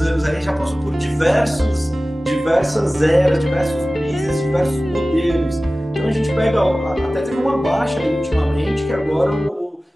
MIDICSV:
0, 0, Header, 1, 4, 480
1, 0, Start_track
1, 0, Key_signature, -1, "minor"
1, 0, Tempo, 671892
1, 183, Time_signature, 4, 2, 24, 8
1, 6785, End_track
2, 0, Start_track
2, 0, Title_t, "Electric slide guitar"
2, 0, Program_c, 0, 29
2, 2342, Note_on_c, 0, 70, 85
2, 2472, Note_on_c, 0, 72, 94
2, 2479, Note_off_c, 0, 70, 0
2, 2826, Note_on_c, 0, 69, 75
2, 2832, Note_off_c, 0, 72, 0
2, 2950, Note_off_c, 0, 69, 0
2, 2953, Note_on_c, 0, 67, 67
2, 3503, Note_off_c, 0, 67, 0
2, 3503, Note_on_c, 0, 65, 67
2, 3754, Note_off_c, 0, 65, 0
2, 4257, Note_on_c, 0, 67, 67
2, 4382, Note_off_c, 0, 67, 0
2, 4393, Note_on_c, 0, 69, 66
2, 4494, Note_on_c, 0, 72, 71
2, 4506, Note_off_c, 0, 69, 0
2, 4978, Note_off_c, 0, 72, 0
2, 4982, Note_on_c, 0, 67, 80
2, 5470, Note_on_c, 0, 74, 80
2, 5477, Note_off_c, 0, 67, 0
2, 5690, Note_off_c, 0, 74, 0
2, 5716, Note_on_c, 0, 72, 72
2, 5944, Note_on_c, 0, 69, 83
2, 5956, Note_off_c, 0, 72, 0
2, 6188, Note_off_c, 0, 69, 0
2, 6191, Note_on_c, 0, 67, 76
2, 6785, Note_off_c, 0, 67, 0
2, 6785, End_track
3, 0, Start_track
3, 0, Title_t, "Nylon-string guitar"
3, 0, Program_c, 1, 24
3, 0, Note_on_c, 1, 50, 69
3, 0, Note_on_c, 1, 62, 52
3, 0, Note_on_c, 1, 64, 50
3, 0, Note_on_c, 1, 69, 62
3, 196, Note_off_c, 1, 50, 0
3, 196, Note_on_c, 1, 50, 72
3, 238, Note_off_c, 1, 64, 0
3, 239, Note_off_c, 1, 69, 0
3, 424, Note_off_c, 1, 62, 0
3, 427, Note_on_c, 1, 60, 54
3, 671, Note_on_c, 1, 65, 57
3, 896, Note_off_c, 1, 60, 0
3, 898, Note_on_c, 1, 60, 52
3, 1141, Note_on_c, 1, 72, 50
3, 1377, Note_off_c, 1, 60, 0
3, 1380, Note_on_c, 1, 60, 54
3, 1613, Note_off_c, 1, 72, 0
3, 1616, Note_on_c, 1, 72, 59
3, 1857, Note_off_c, 1, 50, 0
3, 1866, Note_on_c, 1, 50, 70
3, 1920, Note_off_c, 1, 65, 0
3, 2094, Note_off_c, 1, 50, 0
3, 2103, Note_on_c, 1, 50, 75
3, 2124, Note_off_c, 1, 60, 0
3, 2124, Note_off_c, 1, 72, 0
3, 2346, Note_on_c, 1, 60, 57
3, 2578, Note_on_c, 1, 64, 58
3, 2817, Note_off_c, 1, 60, 0
3, 2820, Note_on_c, 1, 60, 51
3, 3062, Note_on_c, 1, 72, 60
3, 3298, Note_off_c, 1, 60, 0
3, 3301, Note_on_c, 1, 60, 56
3, 3533, Note_off_c, 1, 72, 0
3, 3536, Note_on_c, 1, 72, 64
3, 3781, Note_off_c, 1, 64, 0
3, 3784, Note_on_c, 1, 64, 50
3, 4011, Note_off_c, 1, 50, 0
3, 4019, Note_on_c, 1, 50, 69
3, 4263, Note_off_c, 1, 60, 0
3, 4265, Note_on_c, 1, 60, 54
3, 4508, Note_off_c, 1, 64, 0
3, 4511, Note_on_c, 1, 64, 55
3, 4740, Note_off_c, 1, 60, 0
3, 4749, Note_on_c, 1, 60, 50
3, 4984, Note_off_c, 1, 72, 0
3, 4987, Note_on_c, 1, 69, 51
3, 5217, Note_off_c, 1, 60, 0
3, 5226, Note_on_c, 1, 60, 55
3, 5461, Note_off_c, 1, 69, 0
3, 5464, Note_on_c, 1, 69, 56
3, 5701, Note_off_c, 1, 64, 0
3, 5704, Note_on_c, 1, 64, 50
3, 5939, Note_off_c, 1, 50, 0
3, 5942, Note_on_c, 1, 50, 68
3, 5997, Note_off_c, 1, 60, 0
3, 6178, Note_on_c, 1, 62, 52
3, 6200, Note_off_c, 1, 64, 0
3, 6654, Note_off_c, 1, 62, 0
3, 6657, Note_on_c, 1, 62, 53
3, 6785, Note_off_c, 1, 50, 0
3, 6785, Note_off_c, 1, 62, 0
3, 6785, Note_off_c, 1, 69, 0
3, 6785, End_track
4, 0, Start_track
4, 0, Title_t, "Upright bass"
4, 0, Program_c, 2, 32
4, 0, Note_on_c, 2, 36, 70
4, 162, Note_off_c, 2, 36, 0
4, 175, Note_on_c, 2, 38, 84
4, 1111, Note_off_c, 2, 38, 0
4, 1137, Note_on_c, 2, 38, 89
4, 1832, Note_off_c, 2, 38, 0
4, 1863, Note_on_c, 2, 38, 82
4, 3035, Note_off_c, 2, 38, 0
4, 3060, Note_on_c, 2, 38, 84
4, 3753, Note_off_c, 2, 38, 0
4, 3786, Note_on_c, 2, 36, 73
4, 4006, Note_off_c, 2, 36, 0
4, 4026, Note_on_c, 2, 38, 92
4, 4956, Note_off_c, 2, 38, 0
4, 4983, Note_on_c, 2, 38, 73
4, 5914, Note_off_c, 2, 38, 0
4, 5947, Note_on_c, 2, 38, 94
4, 6785, Note_off_c, 2, 38, 0
4, 6785, End_track
0, 0, End_of_file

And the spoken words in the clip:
anos aí, já passou por diversos, diversas eras, diversos business, diversos modelos. Então a gente pega, até teve uma baixa aí ultimamente, que agora o,